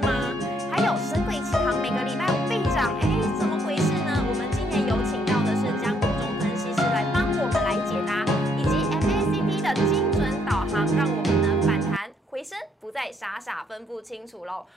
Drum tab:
SH |xxxxxxxxxx-xxx-x|xxxxxxxxxx-xxx-x|xxxxxxxxxx-xxx-x|xx-xxxxxxxxxxxxx|
SD |----oo------o---|----oo------o---|----oo------o---|----o-------o---|
BD |o-----o-o-----o-|o-----o-o-o-----|o-----o-o-----o-|o-----o-o-------|